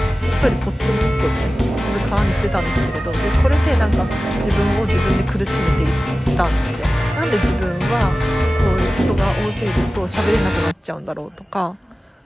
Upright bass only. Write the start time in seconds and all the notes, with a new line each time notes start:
Already playing: F1
0.21 F1
0.43 C2
0.81 C2
1.01 C2
1.39 C2
1.59 A1
1.97 A1
2.18 F1
2.76 A1
3.13 A1
3.34 D#2
3.71 D#2
3.92 F1
4.31 F1
4.51 F1
4.88 F1
5.10 C2
5.47 C2
5.68 C2
6.06 C2
6.27 A1
6.64 A1
6.85 A#1
7.43 D2
7.81 E1
8.01 F1
8.39 D#2
8.59 F1
8.97 F1
9.18 A#1
9.55 A#1
9.76 F2
10.14 F2
10.35 F2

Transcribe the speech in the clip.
1人ポツンとね静かにしてたんですけれどでこれでなんか自分を自分で苦しめていっ たんですよ。なんで自分はこういう人が大勢いると喋れなくなっちゃうんだろうとか